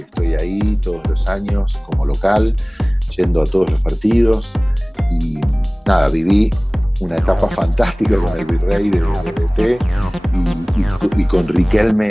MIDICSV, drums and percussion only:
0, 0, Header, 1, 2, 480
1, 0, Start_track
1, 0, Key_signature, -4, "minor"
1, 0, Tempo, 437956
1, 186, Time_signature, 4, 2, 24, 8
1, 13062, End_track
2, 0, Start_track
2, 0, Title_t, "Drums"
2, 187, Note_on_c, 9, 36, 114
2, 296, Note_off_c, 9, 36, 0
2, 426, Note_on_c, 9, 46, 104
2, 536, Note_off_c, 9, 46, 0
2, 667, Note_on_c, 9, 36, 111
2, 776, Note_off_c, 9, 36, 0
2, 907, Note_on_c, 9, 46, 102
2, 1016, Note_off_c, 9, 46, 0
2, 1147, Note_on_c, 9, 36, 114
2, 1256, Note_off_c, 9, 36, 0
2, 1387, Note_on_c, 9, 46, 102
2, 1496, Note_off_c, 9, 46, 0
2, 1627, Note_on_c, 9, 36, 115
2, 1736, Note_off_c, 9, 36, 0
2, 1867, Note_on_c, 9, 46, 100
2, 1977, Note_off_c, 9, 46, 0
2, 2107, Note_on_c, 9, 36, 120
2, 2217, Note_off_c, 9, 36, 0
2, 2347, Note_on_c, 9, 46, 108
2, 2456, Note_off_c, 9, 46, 0
2, 2587, Note_on_c, 9, 36, 117
2, 2696, Note_off_c, 9, 36, 0
2, 2827, Note_on_c, 9, 46, 105
2, 2937, Note_off_c, 9, 46, 0
2, 3067, Note_on_c, 9, 36, 119
2, 3176, Note_off_c, 9, 36, 0
2, 3307, Note_on_c, 9, 46, 104
2, 3416, Note_off_c, 9, 46, 0
2, 3546, Note_on_c, 9, 36, 119
2, 3656, Note_off_c, 9, 36, 0
2, 3786, Note_on_c, 9, 46, 102
2, 3896, Note_off_c, 9, 46, 0
2, 4027, Note_on_c, 9, 36, 122
2, 4136, Note_off_c, 9, 36, 0
2, 4266, Note_on_c, 9, 46, 110
2, 4375, Note_off_c, 9, 46, 0
2, 4506, Note_on_c, 9, 36, 121
2, 4616, Note_off_c, 9, 36, 0
2, 4746, Note_on_c, 9, 46, 104
2, 4855, Note_off_c, 9, 46, 0
2, 4986, Note_on_c, 9, 36, 123
2, 5096, Note_off_c, 9, 36, 0
2, 5225, Note_on_c, 9, 46, 107
2, 5334, Note_off_c, 9, 46, 0
2, 5466, Note_on_c, 9, 36, 121
2, 5576, Note_off_c, 9, 36, 0
2, 5705, Note_on_c, 9, 46, 109
2, 5814, Note_off_c, 9, 46, 0
2, 5946, Note_on_c, 9, 36, 123
2, 6056, Note_off_c, 9, 36, 0
2, 6185, Note_on_c, 9, 46, 108
2, 6295, Note_off_c, 9, 46, 0
2, 6426, Note_on_c, 9, 36, 121
2, 6536, Note_off_c, 9, 36, 0
2, 6665, Note_on_c, 9, 46, 106
2, 6775, Note_off_c, 9, 46, 0
2, 6906, Note_on_c, 9, 36, 121
2, 7015, Note_off_c, 9, 36, 0
2, 7146, Note_on_c, 9, 36, 63
2, 7146, Note_on_c, 9, 46, 106
2, 7255, Note_off_c, 9, 46, 0
2, 7256, Note_off_c, 9, 36, 0
2, 7386, Note_on_c, 9, 36, 117
2, 7495, Note_off_c, 9, 36, 0
2, 7625, Note_on_c, 9, 46, 104
2, 7735, Note_off_c, 9, 46, 0
2, 7865, Note_on_c, 9, 42, 86
2, 7866, Note_on_c, 9, 36, 115
2, 7975, Note_off_c, 9, 42, 0
2, 7976, Note_off_c, 9, 36, 0
2, 7991, Note_on_c, 9, 42, 49
2, 8101, Note_off_c, 9, 42, 0
2, 8104, Note_on_c, 9, 46, 102
2, 8214, Note_off_c, 9, 46, 0
2, 8231, Note_on_c, 9, 42, 48
2, 8341, Note_off_c, 9, 42, 0
2, 8345, Note_on_c, 9, 42, 88
2, 8346, Note_on_c, 9, 36, 114
2, 8455, Note_off_c, 9, 42, 0
2, 8456, Note_off_c, 9, 36, 0
2, 8471, Note_on_c, 9, 42, 50
2, 8581, Note_off_c, 9, 42, 0
2, 8585, Note_on_c, 9, 46, 105
2, 8695, Note_off_c, 9, 46, 0
2, 8712, Note_on_c, 9, 42, 47
2, 8821, Note_off_c, 9, 42, 0
2, 8825, Note_on_c, 9, 42, 86
2, 8826, Note_on_c, 9, 36, 115
2, 8934, Note_off_c, 9, 42, 0
2, 8935, Note_off_c, 9, 36, 0
2, 8952, Note_on_c, 9, 42, 49
2, 9062, Note_off_c, 9, 42, 0
2, 9065, Note_on_c, 9, 46, 101
2, 9175, Note_off_c, 9, 46, 0
2, 9192, Note_on_c, 9, 42, 48
2, 9301, Note_off_c, 9, 42, 0
2, 9305, Note_on_c, 9, 42, 88
2, 9306, Note_on_c, 9, 36, 113
2, 9415, Note_off_c, 9, 36, 0
2, 9415, Note_off_c, 9, 42, 0
2, 9432, Note_on_c, 9, 42, 50
2, 9541, Note_off_c, 9, 42, 0
2, 9545, Note_on_c, 9, 46, 101
2, 9655, Note_off_c, 9, 46, 0
2, 9672, Note_on_c, 9, 42, 49
2, 9782, Note_off_c, 9, 42, 0
2, 9785, Note_on_c, 9, 42, 85
2, 9786, Note_on_c, 9, 36, 112
2, 9894, Note_off_c, 9, 42, 0
2, 9895, Note_off_c, 9, 36, 0
2, 9911, Note_on_c, 9, 42, 49
2, 10021, Note_off_c, 9, 42, 0
2, 10024, Note_on_c, 9, 46, 101
2, 10133, Note_off_c, 9, 46, 0
2, 10151, Note_on_c, 9, 42, 50
2, 10261, Note_off_c, 9, 42, 0
2, 10265, Note_on_c, 9, 42, 85
2, 10266, Note_on_c, 9, 36, 108
2, 10374, Note_off_c, 9, 42, 0
2, 10375, Note_off_c, 9, 36, 0
2, 10392, Note_on_c, 9, 42, 49
2, 10502, Note_off_c, 9, 42, 0
2, 10505, Note_on_c, 9, 46, 102
2, 10615, Note_off_c, 9, 46, 0
2, 10631, Note_on_c, 9, 42, 48
2, 10741, Note_off_c, 9, 42, 0
2, 10745, Note_on_c, 9, 42, 87
2, 10746, Note_on_c, 9, 36, 109
2, 10855, Note_off_c, 9, 36, 0
2, 10855, Note_off_c, 9, 42, 0
2, 10871, Note_on_c, 9, 42, 49
2, 10981, Note_off_c, 9, 42, 0
2, 10985, Note_on_c, 9, 46, 101
2, 11095, Note_off_c, 9, 46, 0
2, 11111, Note_on_c, 9, 42, 49
2, 11221, Note_off_c, 9, 42, 0
2, 11225, Note_on_c, 9, 42, 87
2, 11226, Note_on_c, 9, 36, 112
2, 11335, Note_off_c, 9, 42, 0
2, 11336, Note_off_c, 9, 36, 0
2, 11352, Note_on_c, 9, 42, 51
2, 11462, Note_off_c, 9, 42, 0
2, 11465, Note_on_c, 9, 46, 99
2, 11575, Note_off_c, 9, 46, 0
2, 11591, Note_on_c, 9, 42, 50
2, 11701, Note_off_c, 9, 42, 0
2, 11705, Note_on_c, 9, 42, 91
2, 11706, Note_on_c, 9, 36, 109
2, 11815, Note_off_c, 9, 42, 0
2, 11816, Note_off_c, 9, 36, 0
2, 11831, Note_on_c, 9, 42, 50
2, 11941, Note_off_c, 9, 42, 0
2, 11944, Note_on_c, 9, 46, 97
2, 12054, Note_off_c, 9, 46, 0
2, 12071, Note_on_c, 9, 42, 52
2, 12181, Note_off_c, 9, 42, 0
2, 12185, Note_on_c, 9, 42, 91
2, 12187, Note_on_c, 9, 36, 112
2, 12295, Note_off_c, 9, 42, 0
2, 12296, Note_off_c, 9, 36, 0
2, 12312, Note_on_c, 9, 42, 51
2, 12422, Note_off_c, 9, 42, 0
2, 12425, Note_on_c, 9, 46, 97
2, 12535, Note_off_c, 9, 46, 0
2, 12553, Note_on_c, 9, 42, 49
2, 12663, Note_off_c, 9, 42, 0
2, 12666, Note_on_c, 9, 42, 91
2, 12667, Note_on_c, 9, 36, 108
2, 12776, Note_off_c, 9, 42, 0
2, 12777, Note_off_c, 9, 36, 0
2, 12793, Note_on_c, 9, 42, 52
2, 12902, Note_off_c, 9, 42, 0
2, 12906, Note_on_c, 9, 46, 95
2, 13015, Note_off_c, 9, 46, 0
2, 13062, End_track
0, 0, End_of_file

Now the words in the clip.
estoy ahí todos los años como local, yendo a todos los partidos. Y nada, viví una etapa fantástica con el Virrey de, DT y, con Riquelme